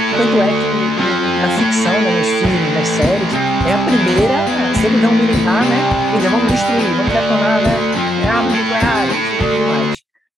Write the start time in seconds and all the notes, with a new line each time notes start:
Already playing: A3 E4 A4
0.12 D3 A3 D4
0.98 F3 C4 F4
1.57 A3 E4 A4
1.85 A3 E4 A4
2.43 A2 E3 A3, kick, open hi-hat
3.02 kick, snare, open hi-hat, tambourine
3.17 tambourine
3.31 C3 G3 C4, tambourine
3.47 tambourine
3.60 kick, open hi-hat, tambourine
3.75 tambourine
3.88 E3 B3 E4, tambourine
4.04 tambourine
4.17 G3 D4 G4, kick, snare, open hi-hat, tambourine
4.46 E3 B3 E4, tambourine
4.74 A2 E3 A3, kick, open hi-hat
5.33 kick, snare, open hi-hat, tambourine
5.48 tambourine
5.61 C3 G3 C4, tambourine
5.77 tambourine
5.91 kick, open hi-hat, tambourine
6.06 tambourine
6.19 E3 B3 E4, tambourine
6.35 tambourine
6.48 G3 D4 G4, kick, snare, open hi-hat, tambourine
6.64 tambourine
6.78 E3 B3 E4, tambourine
7.07 D3 A3 D4, kick, open hi-hat
7.64 kick, snare, open hi-hat, tambourine
7.79 tambourine
7.92 F3 C4, tambourine
7.97 F4
8.07 tambourine
8.21 kick, open hi-hat, tambourine
8.35 tambourine
8.50 A3 E4, tambourine
8.54 A4
8.66 tambourine
8.80 C4 G4 C5, kick, snare, open hi-hat, tambourine
8.95 tambourine
9.10 A3 E4 A4, tambourine
9.39 D3 A3 D4, kick, open hi-hat, tambourine
9.54 tambourine
9.69 tambourine
9.82 tambourine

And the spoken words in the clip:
Tanto é que na ficção, né, nos filmes, nas séries, é a primeira. Sempre vem um militar, né? E diz, vamos destruir, vamos detonar, né? Armas nucleares e tudo mais.